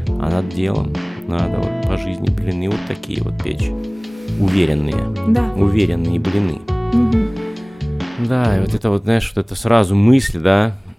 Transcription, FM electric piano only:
0.06 1.34 F3 medium
0.06 1.34 A3 medium
0.06 1.35 D4 medium
0.06 1.35 F4 medium
0.06 1.36 A4 loud
1.38 3.55 F3 medium
1.38 3.55 A3 medium
1.38 3.55 D4 medium
1.38 3.56 A4 medium
3.59 4.87 A3 medium
3.59 4.87 C#4 medium
3.59 4.88 E4 medium
3.59 4.88 G#4 medium
3.59 4.89 B4 loud
4.91 7.08 A3 medium
4.91 7.08 C#4 medium
4.91 7.08 E4 medium
4.91 7.09 G#4 medium
4.91 7.09 B4 medium
7.11 8.40 F3 medium
7.11 8.40 A3 medium
7.11 8.41 D4 medium
7.11 8.41 F4 medium
7.11 8.41 A4 loud
8.44 8.80 F3 medium
8.44 8.80 A3 medium
8.44 8.80 D4 medium
8.44 8.80 F4 medium
8.44 8.80 A4 medium

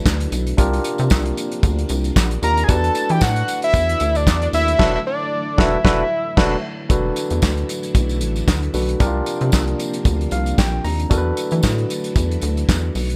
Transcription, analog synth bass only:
0.06 0.27 D2 medium
0.32 0.53 B1 medium
0.58 0.80 C2 loud
0.99 1.09 C3 loud
1.11 1.32 C2 loud
1.63 1.85 D2 loud
1.90 2.11 C2 loud
2.16 2.38 A#1 medium
2.42 2.64 D#2 medium
2.69 2.90 E2 loud
3.10 3.19 E3 loud
3.22 3.43 A2 loud
3.74 3.95 E2 loud
4.01 4.28 D2 loud
4.27 4.48 E2 medium
4.53 4.74 D#2 medium
4.79 4.98 E1 loud
5.58 5.77 E1 loud
5.85 6.03 E1 loud
6.37 6.56 E1 loud
6.90 7.11 E1 loud
7.31 7.40 E2 medium
7.43 7.64 D2 medium
7.95 8.23 B1 loud
8.21 8.43 A1 loud
8.48 8.69 D2 medium
8.74 8.95 B1 medium
9.00 9.22 C2 loud
9.41 9.51 C3 loud
9.53 9.74 C2 loud
10.05 10.27 D2 loud
10.32 10.53 C2 medium
10.58 10.80 A#1 medium
10.84 11.06 D#2 medium
11.11 11.32 E2 loud
11.52 11.61 E3 medium
11.64 11.85 A2 loud
12.16 12.37 E2 loud
12.43 12.64 D2 loud
12.69 12.90 E2 medium
12.95 13.15 B1 medium

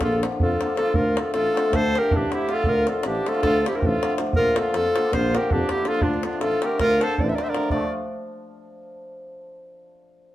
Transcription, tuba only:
0.02 0.26 A#1 loud
0.42 0.54 F2 loud
0.94 1.18 D2 loud
1.35 1.48 A1 medium
1.72 1.96 D2 loud
2.13 2.25 A1 loud
2.66 2.89 D2 loud
3.04 3.18 A1 medium
3.43 3.67 D2 loud
3.83 3.95 A1 loud
4.34 4.58 A#1 medium
4.75 4.88 F2 medium
5.13 5.36 A#1 loud
5.51 5.63 F2 loud
6.02 6.26 D2 medium
6.41 6.55 A1 medium
6.80 7.04 D2 loud
7.20 7.31 A1 loud
7.71 7.92 D2 medium

